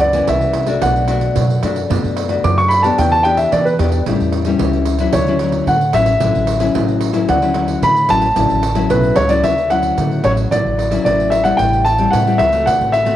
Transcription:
Already playing: C#2 F#2 E3 A#3 C#4
0.00 D5, pandeiro
0.13 E3 A#3 C#4, pandeiro
0.28 C2 E5, pandeiro
0.41 pandeiro
0.54 pandeiro
0.67 A3 D4 F#4, pandeiro
0.82 B1 B2 F#5, pandeiro
0.96 pandeiro
1.08 A3 D4 F#4, pandeiro
1.21 pandeiro
1.36 F#2 B2, pandeiro
1.50 pandeiro
1.63 F#2 A3 D4 F#4, pandeiro
1.76 pandeiro
1.89 F#2 B2 A3 D4 F#4, pandeiro
2.04 F#2, pandeiro
2.16 pandeiro
2.29 A3 D4 F#4, pandeiro
2.44 F#2 D6, pandeiro
2.58 C#6, pandeiro
2.68 B5, pandeiro
2.82 B3 D4 G4 A5, pandeiro
2.98 E2 E3 G5, pandeiro
3.12 A5, pandeiro
3.23 B3 D4 G4 G5, pandeiro
3.37 E5, pandeiro
3.52 B2 E3 D5, pandeiro
3.65 B4, pandeiro
3.79 E2 B3 D4 G4, pandeiro
3.92 pandeiro
4.06 A1 A2 G3 C#4 E4, pandeiro
4.20 E2, pandeiro
4.32 pandeiro
4.45 G3 C#4 E4, pandeiro
4.59 C#2 E3, pandeiro
4.73 pandeiro
4.85 pandeiro
4.99 F#3 C#4 E4, pandeiro
5.13 D2 D3 C#5, pandeiro
5.27 F#3 C#4 E4, pandeiro
5.39 F#3 C#4 E4, pandeiro
5.52 pandeiro
5.67 A2 D3 F#5, pandeiro
5.81 pandeiro
5.93 A1 F#3 C#4 E4 E5, pandeiro
6.06 pandeiro
6.21 A1 D3 F#3 C#4 E4, pandeiro
6.35 A1, pandeiro
6.47 pandeiro
6.60 F#3 C#4 E4, pandeiro
6.74 A1 A2, pandeiro
6.88 pandeiro
7.01 pandeiro
7.13 F#3 C#4 E4, pandeiro
7.28 D2 D3 F#5, pandeiro
7.42 F#3 C#4 E4, pandeiro
7.54 F#3 C#4 E4, pandeiro
7.68 pandeiro
7.82 A2 D3 B5, pandeiro
7.96 pandeiro
8.09 A1 F#3 C#4 E4 A5, pandeiro
8.22 pandeiro
8.36 A1 D3 F#3 C#4 E4, pandeiro
8.50 A1, pandeiro
8.63 pandeiro
8.75 F#3 C#4 E4, pandeiro
8.90 B1 A2 B4, pandeiro
9.03 pandeiro
9.16 C#2 C#5, pandeiro
9.29 F#3 C#4 E4 D5, pandeiro
9.44 D2 D3 E5, pandeiro
9.58 pandeiro
9.70 F#3 C#4 E4 F#5, pandeiro
9.83 pandeiro
9.98 A2 D3, pandeiro
10.11 pandeiro
10.24 A1 F#3 C#4 E4 C#5, pandeiro
10.37 pandeiro
10.51 A1 D3 F#3 E4 D5, pandeiro
10.65 A1, pandeiro
10.79 pandeiro
10.91 F#3 C#4 E4, pandeiro
11.05 A1 A2 D5, pandeiro
11.20 pandeiro
11.30 E5, pandeiro
11.44 G3 C4 E4 F#5, pandeiro
11.57 A1 A2 G5, pandeiro
11.73 pandeiro
11.85 A5, pandeiro
11.98 G3 C4 E4, pandeiro
12.11 A2 E3 F#5, pandeiro
12.27 G3 C4 E4, pandeiro
12.38 C#2 E5, pandeiro
12.52 A3 C4 F#4, pandeiro
12.66 D2 D3 F#5, pandeiro
12.81 A1, pandeiro
12.92 E5, pandeiro
13.05 A3 C4 F#4, pandeiro

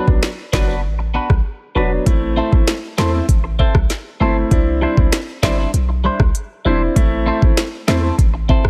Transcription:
0.07 B1 F#3 B3 D4, kick
0.23 finger snap, snare
0.53 F#1 F#3 B3 D4 F#4 B4, finger snap, kick, snare
0.68 B3 D4 F#4 B4
0.84 A1
0.99 muted clean electric guitar stroke
1.14 B3 D4 F#4 B4
1.30 B1, kick, cross-stick
1.75 E1 F#3 B3 D4 F#4 B4
2.06 A1 A3 C4 E4, kick, closed hi-hat
2.37 C4 E4 A4 C5
2.52 A1 A3 C4 E4, kick
2.67 finger snap, snare, closed hi-hat
2.98 E2 A3 C4 E4 A4 C5, finger snap, snare
3.13 C4 E4 A4 C5
3.29 A1, kick, closed hi-hat
3.44 muted clean electric guitar stroke
3.59 C4 E4 A4 C5, kick
3.75 B1, kick, cross-stick
3.90 snare, closed hi-hat
4.20 G1 A3 C4 E4 A4 C5
4.51 C2 C4 D4 E4, kick, closed hi-hat
4.81 G3 D4 E4 C5
4.97 C2 C4 D4 E4, kick
5.12 finger snap, snare, closed hi-hat
5.43 G1 G3 C4 D4 E4 C5, finger snap, kick, snare
5.58 G3 D4 E4 C5
5.74 B1, closed hi-hat
5.89 muted clean electric guitar stroke
6.04 G3 D4 E4 C5
6.20 C2, kick, cross-stick
6.35 closed hi-hat
6.65 E1 G3 C4 D4 E4 C5
6.96 A1 A3 C4 E4, kick, closed hi-hat
7.26 C4 E4 A4 C5
7.42 A1 A3 C4 E4, kick
7.57 finger snap, snare, closed hi-hat
7.88 E2 A3 C4 E4 A4 C5, finger snap, snare
8.03 C4 E4 A4 C5
8.19 A1, kick, closed hi-hat
8.34 muted clean electric guitar stroke
8.49 C4 E4 A4 C5, kick
8.65 B1, cross-stick

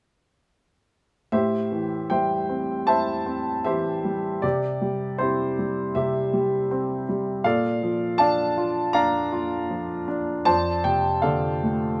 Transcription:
1.32 A2 G4 C5 E5
1.72 E3
2.10 G3 C5 E5 G5
2.49 C4
2.87 E4 C5 E5 A5
3.26 C4
3.65 E3 G4 C5 E5
4.05 G3
4.42 C3 G4 D5
4.81 G3
5.18 C4 E4 G4 C5
5.59 G3
5.95 C3 G4 E5
6.33 G3
6.71 C4
7.09 G3
7.44 A#2 A4 D5 F5
7.83 F3
8.18 D4 D5 F5 A5
8.57 F4
8.93 D4 D5 F5 A#5
9.32 F4
9.70 F3
10.08 D4
10.45 F2 C5 D5 A5
10.84 C3 G5
11.22 D3 A4 D5 F5
11.63 A3

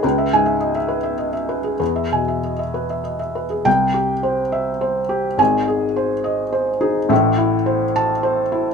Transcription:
0.03 C#2 B4
0.18 E5
0.33 G#2 G#5
0.46 E5
0.60 D#5
0.75 E5
0.88 B4
1.03 E5
1.18 D#5
1.33 E5
1.49 B4
1.64 G#4
1.80 E2 B4
1.96 E5
2.12 B2 G#5
2.28 E5
2.44 D#5
2.59 E5
2.74 B4
2.90 E5
3.04 D#5
3.19 E5
3.35 B4
3.50 G#4
3.65 C2 G5
3.94 G4
4.23 C5
4.52 E5
4.81 C5
5.09 G4
5.38 G#1 G#2 G#5
5.68 G#4
5.96 C5
6.24 D#5
6.53 C5
6.81 D#4 G#4
7.09 A1 A2 E5
7.38 E4
7.66 C5
7.96 A5
8.23 C5
8.52 E4

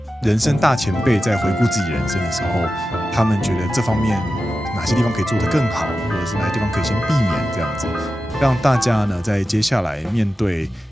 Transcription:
0.42 A1 A2 C3 G3 A3 C4 E4 G4 G5
0.92 E1 E2 C3 G3 A3 C4 E4 G4 E5
1.31 F5
1.42 F2 C3 F3 G3 C4 F4 F5
1.92 C2 C3 F3 G3 C4 F4 C6
2.19 E5
2.41 F2 D3 F3 A3 D4 E4 F5 A5
2.66 A5
2.91 F2 D3 F3 A3 D4 E4 A5
3.39 G1 G2 D3 G3 B3 F4 B5
3.89 D2 D3 G3 B3 F4
4.14 C2
4.20 B1
4.27 C2
4.32 C#2
4.37 D2 D3 A3 C4 D4 F4 C6
4.87 A1 A2 D3 A3 C4 D4 F4 D5
5.26 E5
5.36 E2 E3 A3 C4 E4 A4 C6
5.85 E2 E3 B3 D4 E4 G#4 B5
6.10 D5
6.33 A1 A2 E3 B3 C4 A4 A5 C6
6.73 E5
6.83 E1 E2 E3 B3 C4 A4
7.32 A1 A2 E3 B3 C4 A4
7.82 E2 E3 B3 D4 E4 G#4 G#5
8.32 A1 B3 C4 A4 B4 A5 C6

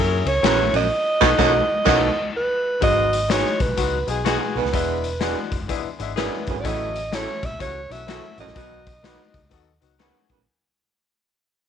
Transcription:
Already playing: F#2 F#3 A#3 C#4 E4 G#4 A#4
0.25 C#2 C#5, ride
0.42 A#1 E2 F#3 A#3 C#4 E4 F#4, snare, ride
0.47 A#4
0.73 A#1 F#2 D#5, open hi-hat, ride
1.21 B1 B2 D#3 F#3 A3 B3 D#4 F#4 A4, kick, snare, crash
1.37 B1 F#2 D#3 F#3 A3 B3 D#4 F#4 A4, kick, snare
1.84 B1 F#2 D#3 F#3 A3 B3 D#4 F#4 A4, kick, snare, crash
1.89 D#4 A4
2.37 B4
2.81 G#1 G#2 F#3 G#3 B3 D#4 F#4 D#5, kick, closed hi-hat
3.13 closed hi-hat
3.28 F#3 G#3 B3 D#4 F#4 G#4 C#5, snare, closed hi-hat
3.46 snare
3.60 B1 B4, kick, closed hi-hat
3.68 B1
3.76 C#2 D#3 F#3 G#3 B3 D#4 F#4, kick, closed hi-hat
4.06 B1 F#3 G#3 B3 D#4 G#4, closed hi-hat
4.24 B2 D#3 F#3 G#3 B3 D#4 F#4 G#4, snare, closed hi-hat
4.55 B1 B2 F#3 B3 D#4 G#4 B4, open hi-hat
4.64 C#2, snare
4.72 E1 E2 E3 G#3 B3 D4 E4, kick, closed hi-hat
5.04 closed hi-hat
5.20 E3 G#3 B3 D4 F#4 G#4, snare, closed hi-hat
5.52 F#1, kick, closed hi-hat
5.60 F#1
5.68 E3 G#3 B3 D4 E4 G#4, kick, closed hi-hat
5.85 muted fingered electric bass stroke
5.99 G#1 E3 G#3 B3 D4 E4, closed hi-hat
6.16 F#2 E3 G#3 B3 D4 E4 G#4 B4, snare, closed hi-hat
6.47 F#1 F#2 E3 B3 D4, kick, closed hi-hat
6.51 G#4
6.55 G#1
6.61 A1 E3 F#3 A3 D5
6.65 A2 C#4 E4 D#5, kick, closed hi-hat
6.96 closed hi-hat
7.11 E3 F#3 A3 C#4 E4 A4 C#5, snare, closed hi-hat
7.43 B1 E5, kick, closed hi-hat
7.51 B1
7.59 C#2 C#3 E3 F#3 A3 C#4 F#4 C#5, kick, closed hi-hat
7.89 B1 E3 F#3 A3 C#4 F#4 E5, closed hi-hat
8.06 F#2 C#3 E3 F#3 A3 C#4 E4 F#4, snare, closed hi-hat
8.10 E4 A4
8.38 A1 F#2 F#3 C#4 E4 D#5, closed hi-hat
8.42 A4
8.47 A#1, snare
8.54 B1 B2 D#3 F#3 B3 D#4 F#4, kick, closed hi-hat
8.86 kick, closed hi-hat
9.02 D#3 F#3 B3 D#4 F#4 B4, snare, closed hi-hat
9.34 C#2, kick, closed hi-hat
9.42 C#2
9.49 D#2 D#3 F#3 B3 D#4 F#4 A4, kick, closed hi-hat
9.81 C#2 D#3 F#3 B3 D#4 F#4, closed hi-hat
9.99 F#2 D#3 F#3 B3 D#4 F#4 G#4 B4, snare, closed hi-hat
10.29 B1 F#2 B3 D#4 F#4 B4, kick, closed hi-hat
10.38 A#1

